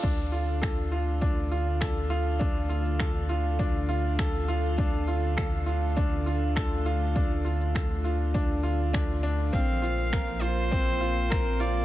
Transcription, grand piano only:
\new Staff \with { instrumentName = "Grand piano" } { \time 4/4 \key d \minor \tempo 4 = 101 d'8 f'8 a'8 f'8 d'8 f'8 a'8 f'8 | d'8 f'8 a'8 f'8 d'8 f'8 a'8 f'8 | d'8 f'8 a'8 f'8 d'8 f'8 a'8 f'8 | d'8 f'8 a'8 f'8 d'8 f'8 d'8 d'8 |
c'8 f'8 bes'8 f'8 c'8 f'8 bes'8 f'8 | }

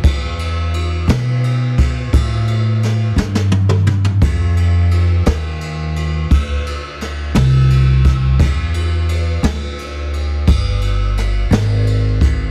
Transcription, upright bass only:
\new Staff \with { instrumentName = "Upright bass" } { \clef bass \time 12/8 \key a \minor \tempo 4. = 58 e,4. b,4. a,4. g,4. | f,4. dis,4. d,4. c,4. | e,4. d,4. g,,4. gis,,4. | }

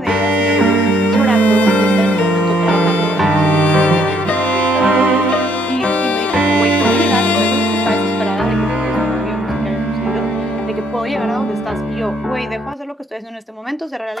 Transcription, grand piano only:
\new Staff \with { instrumentName = "Grand piano" } { \time 3/4 \key g \minor \tempo 4 = 56 g,8 <g d' bes'>4 <g d' bes'>4 <g d' bes'>8 | g,8 <g ees' c''>4 <g ees' c''>4 <g ees' c''>8 | g,8 <g d' bes'>4 <g d' bes'>8 c,8 <g ees' c''>8 | d,8 <g g' a'>4 <g g' a'>8 d,8 <a fis' a'>8 | }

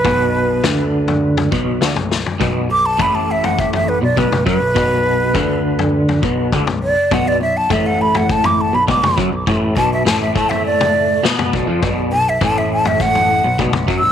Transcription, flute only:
\new Staff \with { instrumentName = "Flute" } { \time 4/4 \key b \minor \tempo 4 = 102 b'4. r2 r8 | r8 d'''16 a''16 b''16 a''16 e''16 fis''16 e''16 e''16 b'16 d''16 b'8 b'8~ | b'4. r2 d''8 | fis''16 d''16 e''16 a''16 e''16 fis''16 b''16 fis''16 a''16 d'''16 a''16 b''16 d'''8 r8 |
r8 a''16 e''16 a''16 e''16 a''16 e''16 d''4 r4 | r8 a''16 e''16 a''16 e''16 a''16 e''16 fis''4 \tuplet 3/2 { r4 e'''8 } | }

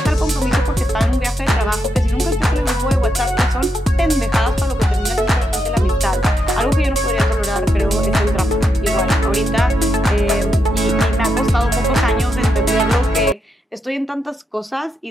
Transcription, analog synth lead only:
\new Staff \with { instrumentName = "Analog synth lead" } { \time 4/4 \key fis \minor \tempo 4 = 126 a'8. b'8. cis''4 r8 a'4 | a'4 b'4 cis''8 fis''4 r8 | cis''4 cis''4 fis''8. e''8. dis''8 | cis''4 dis''4 cis''8 cis''4. |
r1 | r1 | r1 | }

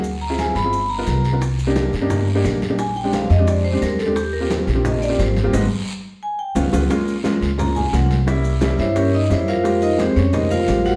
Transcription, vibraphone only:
\new Staff \with { instrumentName = "Vibraphone" } { \time 4/4 \key c \minor \tempo 4 = 175 r8 bes''8 aes''8 ces'''4 ais''8 ais''4 | r1 | aes''8 g''8 f''8 ees''8 d''8 c''8 bes'8 a'8 | g'8 bes'8 r4 ees''8 d''8 c''8 r8 |
r2 aes''8 g''8 f''8 r8 | r2 bes''8 aes''8 ges''8 r8 | r4. <e' c'' des'' e''>8 <des' g' bes' des''>8 <ees' ees''>8 <e' c'' des'' e''>8 <f' bes' c'' f''>8~ | <f' bes' c'' f''>8 <ees' bes' c'' ees''>8 <c' g' aes' c''>8 <des' des''>8 <ees' bes' c'' ees''>8 <f' bes' c'' f''>4 <ges' ges''>8 | }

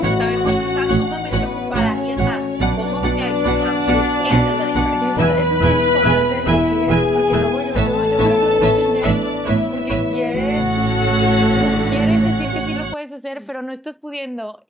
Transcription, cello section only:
\new Staff \with { instrumentName = "Cello section" } { \clef bass \time 3/4 \key fis \minor \tempo 4 = 70 a,8 a,8 a,8 a,8 a,8 a,8 | b,8 b,8 b,8 b,8 b,8 b,8 | e,8 e,8 e,8 e,8 e,8 e,8 | a,8 a,8 a,8 a,8 a,8 a,8 |
a,2. | }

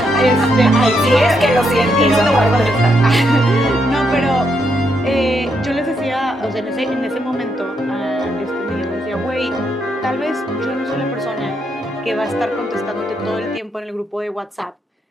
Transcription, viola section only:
\new Staff \with { instrumentName = "Viola section" } { \time 3/4 \key f \minor \tempo 4 = 133 c'2 e'4 | f'4 ees'2 | des'2 c'4 | c'2~ c'8 r8 |
\key aes \major c'8 c'8 c'8 c'8 c'8 c'8 | c'8 c'8 c'8 c'8 c'8 c'8 | c'8 c'8 c'8 c'8 c'8 c'8 | c'8 c'8 c'8 c'8 c'8 c'8 |
\key des \lydian des'8 des'8 des'8 des'8 des'8 des'8 | d'8 d'8 d'8 d'8 d'8 d'8 | }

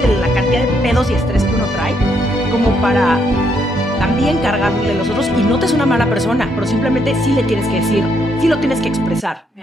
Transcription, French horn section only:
\new Staff \with { instrumentName = "French horn section" } { \time 3/4 \key a \dorian \tempo 4 = 137 <b d'>2. | <b d'>2.~ | <b d'>2. | <b e'>2.~ |
<b e'>2~ <b e'>8 <c' e'>8~ | <c' e'>2.~ | <c' e'>2. | }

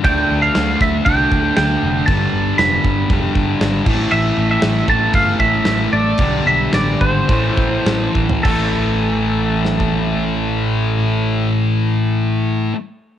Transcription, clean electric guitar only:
\new Staff \with { instrumentName = "Clean electric guitar" } { \time 4/4 \key g \mixolydian \tempo 4 = 112 g''8. f''8. e''8 g''4 g''4 | a''4 b''4. r4. | e''8. e''8. a''8 f''8 e''4 d''8~ | d''8 e''8 d''8 c''2 r8 |
a'1~ | a'1 | }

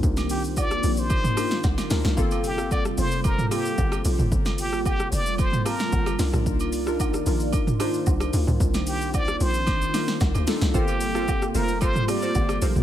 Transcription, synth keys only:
\new Staff \with { instrumentName = "Synth keys" } { \time 4/4 \key g \minor \tempo 4 = 112 r2 r8 <d' ees' f' bes'>8. r16 <d' ees' f' bes'>8 | <bes c' f' a'>8 r16 <bes c' f' a'>8 r16 <bes c' f' c''>8. r16 <bes c' f' a'>4. | r2 r8 <bes c' f' a''>8. r16 <d' ees' f' bes'>8~ | <d' ees' f' bes'>8 r16 <d' ees' f' bes'>8 r16 <d' ees' f' bes'>8. r16 <d' ees' f' c''>4. |
r2 r8 <d' ees' f' bes'>8. r16 <d' ees' f' a'>8 | <bes c' f' a'>8 r16 <bes c' f' a'>8 r16 <a bes c' f' c''>8. r16 <bes c' f' g'>4. | }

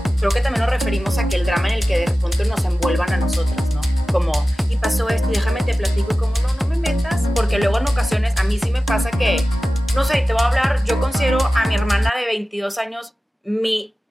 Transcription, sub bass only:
\new Staff \with { instrumentName = "Sub bass" } { \clef bass \time 4/4 \key bes \dorian \tempo 4 = 119 r8 bes,,8 r8 bes,,8 r8 bes,,8 r8 bes,,8 | r8 c,8 r8 c,8 r8 c,8 r8 c,8 | r8 c,8 r8 c,8 r8 c,8 r8 c,8 | r8 bes,,8 r8 bes,,8 r8 bes,,8 r8 bes,,8 |
r8 bes,,8 r8 bes,,8 r8 bes,,8 r8 bes,,8 | r8 c,8 r8 c,8 r8 c,8 r8 c,8 | }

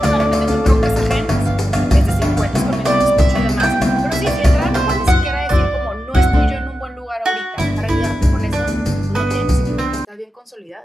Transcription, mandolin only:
\new Staff \with { instrumentName = "Mandolin" } { \time 4/4 \key d \mixolydian \tempo 4 = 95 d''2.~ d''8 r8 | r8 d''8 \tuplet 3/2 { e''8. r16 g''8~ } g''8 e''16 d''8. c''16 e''16 | \tuplet 3/2 { fis''4 d''8~ } d''8. fis''4.~ fis''16 fis'8 | \key g \major e'8 e'4 d'4 b4 c'8 | }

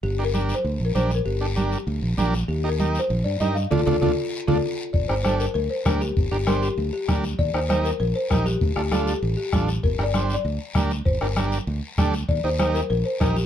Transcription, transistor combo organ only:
\new Staff \with { instrumentName = "Transistor combo organ" } { \time 4/4 \key g \minor \tempo 4 = 196 r8 <d' g' bes'>8 <d' g' bes'>8 r4. <d' g' bes'>8 r8 | r8 <d' g' a'>8 <d' g' bes'>8 r4. <d' g' bes'>8 r8 | r8 <ees' g' bes'>8 <ees' g' bes'>8 r4. <ees' g' bes'>8 r8 | <d' f' a'>8 <d' f' a'>8 <d' f' a'>8 r4 <d' f' a'>8 r4 |
r8 <d' g' bes'>8 <d' g' a'>8 r4. <d' g' bes'>8 r8 | r8 <d' g' bes'>8 <d' g' c''>8 r4. <d' g' bes'>8 r8 | r8 <ees' g' bes'>8 <ees' g' bes'>8 r4. <ees' g' bes'>8 r8 | r8 <d' f' a'>8 <d' f' a'>8 r4. <d' f' a'>8 r8 |
r8 <d' g' bes'>8 <d' g' c''>8 r4. <d' g' bes'>8 r8 | r8 <d' g' bes'>8 <d' g' bes'>8 r4. <d' g' a'>8 r8 | r8 <ees' g' bes'>8 <ees' g' bes'>8 r4. <ees' g' bes'>8 r8 | }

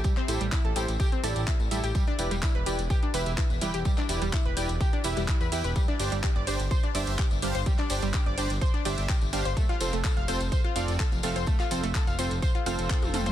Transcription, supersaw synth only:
\new Staff \with { instrumentName = "Supersaw synth" } { \time 4/4 \key e \phrygian \tempo 4 = 126 r8 <e' g' a' c''>16 r8. <e' g' a' c''>16 r8. <e' g' a' d''>8 r8 <e' g' a' e''>16 r16 | r8 <e' g' b' d''>16 r8. <e' g' b' d''>16 r8. <e' g' b' e''>8 r8 <e' g' b' g''>16 r16 | r8 <e' g' b' d''>16 r8. <e' g' b' d''>16 r8. <e' g' b' e''>8 r8 <e' g' b' g''>16 r16 | r8 <d' g' c'' d''>16 r8. <d' g' c'' d''>16 r8. <d' g' c'' e''>8 r8 <d' g' c'' f''>16 r16 |
r8 <d' g' c'' d''>16 r8. <d' g' c'' d''>16 r8. <d' g' c'' e''>8 r8 <d' g' c'' f''>16 r16 | r8 <c' f' a' c''>16 r8. <c' f' a' c''>16 r8. <c' f' a' d''>8 r8 <c' f' a' f''>16 r16 | r8 <c' f' a' c''>16 r8. <c' f' a' c''>16 r8. <c' f' a' c''>4 <c' f' a' c''>16 r16 | }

